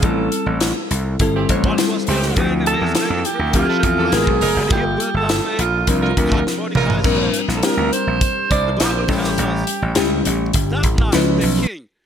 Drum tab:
CC |----------------|----------------|----------------|x---------------|
HH |x-x-x-x-x-x-x-o-|x-x-x-x-x-x-x-o-|x-x-x-x-x-x-----|--x-x-x-x-x-x-o-|
SD |----o-------o--o|----o-------o---|----o-------o---|---oo-------o--o|
T2 |----------------|----------------|--------------o-|----------------|
FT |----------------|----------------|---------------o|----------------|
BD |o-------o-oo----|o-------o-o--o--|o-------o-oo----|o-------o-o---o-|

CC |----------------|
HH |x-x-x-x-x-x-x-o-|
SD |----o-------o---|
T2 |----------------|
FT |----------------|
BD |--------o-oo----|